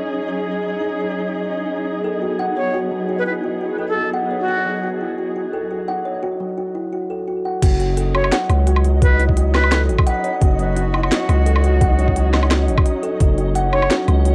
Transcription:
Already playing: F#3 C#4 D#4 G#4 D#5
2.04 B3 A4
2.22 F#4
2.39 F#5
2.57 C#5
2.74 F#4
2.91 F#3
3.09 F#4
3.18 B4
3.26 E4 B4
3.44 F#4
3.61 F#4
3.78 A4
3.88 A4
3.96 F#4
4.13 F#5
4.31 C#5
4.40 F#4
4.48 F#4
4.66 F#3
4.83 F#4
5.01 E4
5.18 F#4
5.36 F#4
5.53 A4
5.71 F#4
5.88 F#5
6.05 C#5
6.23 F#4
6.40 F#3
6.58 F#4
6.75 E4
6.93 F#4
7.10 A4
7.28 F#4
7.45 F#5
7.62 F#1 F#3 C#4 D#4 F#4 D#5, kick, closed hi-hat, crash
7.80 F#4, closed hi-hat
7.97 A4, closed hi-hat
8.15 F#4 C#5, low woodblock
8.24 low woodblock
8.32 F#5, snare, closed hi-hat
8.50 C#2 C#5, closed hi-hat, low woodblock
8.67 F#4, closed hi-hat
8.76 low woodblock
8.85 F#3, closed hi-hat
9.02 F#4 B4, kick, closed hi-hat
9.19 E4, closed hi-hat
9.29 kick
9.37 F#4, closed hi-hat
9.54 F#4 B4, snare, low woodblock
9.64 low woodblock
9.72 A4, snare, closed hi-hat, low woodblock
9.89 G#1 F#4, closed hi-hat
9.99 kick, low woodblock
10.07 F#5, closed hi-hat
10.24 C#5, closed hi-hat
10.41 F#1 F#4, kick, closed hi-hat
10.59 F#3, closed hi-hat
10.77 F#4, closed hi-hat
10.94 E4, low woodblock
11.03 low woodblock
11.11 F#4, snare, closed hi-hat
11.29 C#2 F#4, closed hi-hat, low woodblock
11.46 A4, closed hi-hat
11.56 low woodblock
11.64 F#4, closed hi-hat
11.81 F#5, kick, closed hi-hat
11.98 C#5, closed hi-hat
12.08 kick
12.16 F#4, closed hi-hat
12.33 F#3, snare, low woodblock
12.43 low woodblock
12.51 F#4, snare, closed hi-hat, low woodblock
12.68 G#1 F#4, closed hi-hat
12.78 kick, low woodblock
12.85 F#4, closed hi-hat
13.03 A4, closed hi-hat
13.20 F#1 F#4 A4, kick, closed hi-hat
13.38 F#4, closed hi-hat
13.55 F#5, closed hi-hat
13.73 C#5, low woodblock
13.82 low woodblock
13.90 F#4, snare, closed hi-hat
14.08 C#2 F#3, closed hi-hat, low woodblock
14.25 F#4, closed hi-hat

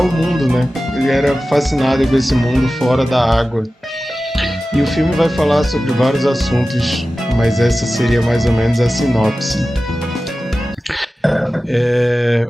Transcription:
Already playing: A#1 C3 F3 A#3 D#4 C#5
0.00 G#4
0.10 C#4 F4 C5, ride
0.22 G#3 C#4 F4 C5, hi-hat pedal, ride
0.37 muted clean electric guitar stroke
0.49 A#1 G#3 C#4 F4 C5, snare, hi-hat pedal, ride
0.62 muted clean electric guitar stroke, ride
0.74 C3 F3 A#3 D#4 G4 F5, muted slap bass stroke, snare, hi-hat pedal, ride
0.88 C#2, muted clean electric guitar stroke
1.01 G#3 C#4 F4 C5, snare, hi-hat pedal, ride
1.14 A#1, muted clean electric guitar stroke
1.26 A#1 D3 G#3 A#3 C#4 D4 F#4 C#5 F#5, hi-hat pedal, ride
1.41 muted clean electric guitar stroke
1.52 A#2, muted clean electric guitar stroke, hi-hat pedal, ride
1.65 kick, ride
1.77 D3 G#3 A#3 C#4 D4 F#4 C#5, hi-hat pedal, ride
1.92 D2, muted clean electric guitar stroke
2.04 D5, muted clean electric guitar stroke, kick, snare, hi-hat pedal, ride
2.17 D4 F#4 C#5, ride
2.28 D#2 C3 F3 G3 A#3 C#4 D#4 F4 G4 C5 D#5, kick, hi-hat pedal, ride
2.45 muted clean electric guitar stroke
2.55 D#3 G3 C#4 F4 A#4 C5, kick, snare, hi-hat pedal, ride
2.70 muted clean electric guitar stroke
2.80 C3 F3 A#3 D#4 A#4, snare, hi-hat pedal, ride
2.94 D#2, muted clean electric guitar stroke
3.06 G3 C#4 F4 C5, hi-hat pedal, ride
3.19 D#2, muted clean electric guitar stroke
3.32 kick, crash
3.84 D#5
4.10 E5
4.35 F#2 A3 B3 E4 G#4, kick, crash
4.61 muted clean electric guitar stroke, hi-hat pedal, ride
4.73 E2 C#3 F#3 B3 E4 G#4, snare, ride
4.86 muted clean electric guitar stroke, snare, hi-hat pedal, ride
5.00 muted clean electric guitar stroke
5.12 F#3 A3 B3 E4 G#4 C#5, hi-hat pedal, ride
5.25 C#3 F#3 B3 E4 G#4, muted clean electric guitar stroke, ride
5.37 F#2, hi-hat pedal, ride
5.51 muted clean electric guitar stroke, snare
5.63 B4, kick, hi-hat pedal, ride
5.76 A2 C#3 F#3 B3 E4 A4, muted clean electric guitar stroke
5.89 A3 B3 E4 G#4 B4, hi-hat pedal, ride
6.03 snare
6.14 F#3 C#5, muted clean electric guitar stroke, hi-hat pedal, ride
6.27 C#3 F#3 B3 E4 F#4, muted clean electric guitar stroke
6.40 F#2 A3 B3 E4 G#4 C#5, kick, hi-hat pedal, ride
6.66 muted clean electric guitar stroke, hi-hat pedal, ride
6.79 E2 C#3 F#3 B3 E4 G#4, ride
6.92 muted clean electric guitar stroke, snare, hi-hat pedal, ride
7.06 muted clean electric guitar stroke
7.18 F#3 A3 B3 E4 G#4 E5, hi-hat pedal, ride
7.30 C#3 F#3 B3 E4 G#4, muted clean electric guitar stroke, kick, ride
7.43 F#2, hi-hat pedal, ride
7.58 muted clean electric guitar stroke, snare
7.70 kick, hi-hat pedal, ride
7.82 A2 C#3 F#3 B3 E4 F#4, muted clean electric guitar stroke
7.95 A3 B3 E4 G#4 D#5, hi-hat pedal, ride
8.09 kick, snare
8.21 D2 E5, muted clean electric guitar stroke, hi-hat pedal, ride
8.34 C#3 F#3 B3 E4 G#4, muted clean electric guitar stroke, ride
8.47 C#2 E3 B3 D#4 G#4, kick, hi-hat pedal, ride
8.73 muted clean electric guitar stroke, hi-hat pedal, ride
8.85 B1 C#3 F#3 B3 D#4 E4 G#4, ride
8.98 muted clean electric guitar stroke, snare, hi-hat pedal, ride
9.12 muted clean electric guitar stroke
9.24 C#3 E3 B3 D#4 G#4 C#5, hi-hat pedal, ride
9.36 C#3 F#3 B3 E4 B4, muted clean electric guitar stroke, snare, ride
9.50 C#2, hi-hat pedal, ride
9.63 muted clean electric guitar stroke
9.76 B4, kick, hi-hat pedal, ride
9.88 E2 C#3 F#3 B3 E4 G#4, muted clean electric guitar stroke
10.01 E3 B3 D#4 G#4 B4, hi-hat pedal, ride
10.15 snare
10.26 C#3 C#5, muted clean electric guitar stroke, hi-hat pedal, ride
10.39 C#3 F#3 B3 E4 B4, muted clean electric guitar stroke
10.52 C#2 E3 B3 D#4 G#4 C#5, kick, hi-hat pedal, ride

